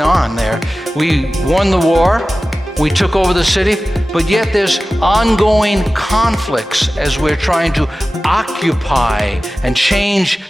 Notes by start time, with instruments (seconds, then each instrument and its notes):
Already playing: ambient pad F4 C5 G5
0.05 sub bass F1, synth pluck G4, cabasa
0.15 kick, cabasa
0.38 sub bass F1, open hi-hat, cabasa
0.52 synth stab C4 F4 F5, synth pluck G4, low conga, cabasa
0.62 finger snap, kick, cabasa
0.76 synth pluck F4
0.86 synth pluck F4, open hi-hat, high bongo, cabasa
1.00 finger snap, cabasa
1.10 synth pluck G4, kick, cabasa
1.24 sub bass F1, high bongo
1.34 sub bass F1, open hi-hat, low conga, cabasa
1.47 sub bass F1, cabasa
1.58 synth pluck G4, finger snap, kick, cabasa
1.71 sub bass C2, low conga
1.81 synth pluck F4, open hi-hat, cabasa
1.95 sub bass F1, synth stab C4 F4 F5, synth pluck F4, cabasa
2.05 kick, high bongo, cabasa
2.19 synth pluck G4
2.29 sub bass F1, open hi-hat, cabasa
2.42 kick, cabasa
2.52 finger snap, kick, cabasa
2.66 synth pluck G4
2.77 sub bass F1, open hi-hat, high bongo, cabasa
2.90 sub bass F2, synth pluck F4, finger snap, low bongo, cabasa
3.00 synth pluck F4, kick, cabasa
3.14 sub bass F1
3.24 sub bass F1, synth pluck G4, open hi-hat, cabasa
3.38 sub bass F1, cabasa
3.47 finger snap, kick, cabasa
3.62 sub bass C2, low bongo
3.72 synth pluck G4, open hi-hat, cabasa
3.85 sub bass F1, cabasa
3.96 synth pluck F4, kick, cabasa
4.09 synth pluck F4
4.19 sub bass F1, open hi-hat, cabasa
4.33 synth stab C4 F4 F5, synth pluck G4, low conga, cabasa
4.43 finger snap, kick, cabasa
4.67 synth stab C4 F4 F5, open hi-hat, high bongo, cabasa
4.80 synth pluck G4, finger snap, cabasa
4.91 synth stab C4 F4 F5, kick, cabasa
5.04 sub bass F1, synth pluck F4, high bongo
5.15 sub bass F1, synth pluck F4, open hi-hat, low conga, cabasa
5.27 sub bass F1, cabasa
5.38 synth pluck G4, finger snap, kick, cabasa
5.52 sub bass C2, low conga
5.62 open hi-hat, cabasa
5.76 sub bass F1, synth stab C4 F4 F5, cabasa
5.86 synth pluck G4, kick, cabasa
6.10 sub bass F1, synth pluck F4, open hi-hat, cabasa
6.24 synth pluck F4, kick, cabasa
6.34 finger snap, kick, cabasa
6.47 synth pluck G4
6.58 open hi-hat, high bongo, cabasa
6.71 finger snap, low bongo, cabasa
6.81 kick, cabasa
6.95 sub bass F1, synth pluck G4
7.05 sub bass F1, open hi-hat, cabasa
7.18 sub bass F1, synth pluck F4, cabasa
7.29 synth pluck F4, finger snap, kick, cabasa
7.43 sub bass C2, low bongo
7.53 synth pluck G4, open hi-hat, cabasa
7.66 sub bass F1, cabasa
7.77 kick, cabasa
8.01 sub bass F1, synth pluck G4, open hi-hat, cabasa
8.14 synth stab C4 F4 F5, low conga, cabasa
8.24 synth pluck F4, finger snap, kick, cabasa
8.38 synth pluck F4
8.48 synth stab C4 F4 F5, open hi-hat, high bongo, cabasa
8.62 synth pluck G4, finger snap, cabasa
8.72 kick, cabasa
8.86 sub bass F1, high bongo
8.96 sub bass F1, open hi-hat, low conga, cabasa
9.09 sub bass F1, synth pluck G4, cabasa
9.19 finger snap, kick, cabasa
9.33 sub bass C2, synth pluck F4, low bongo, low conga
9.43 synth pluck F4, open hi-hat, cabasa
9.57 sub bass F1, cabasa
9.67 synth pluck G4, high bongo, cabasa
9.91 sub bass F1, synth stab C4 F4 F5, synth pluck C5, open hi-hat, cabasa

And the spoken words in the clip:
on there. We won the war, we took over the city, but yet there's ongoing conflicts as we're trying to occupy and change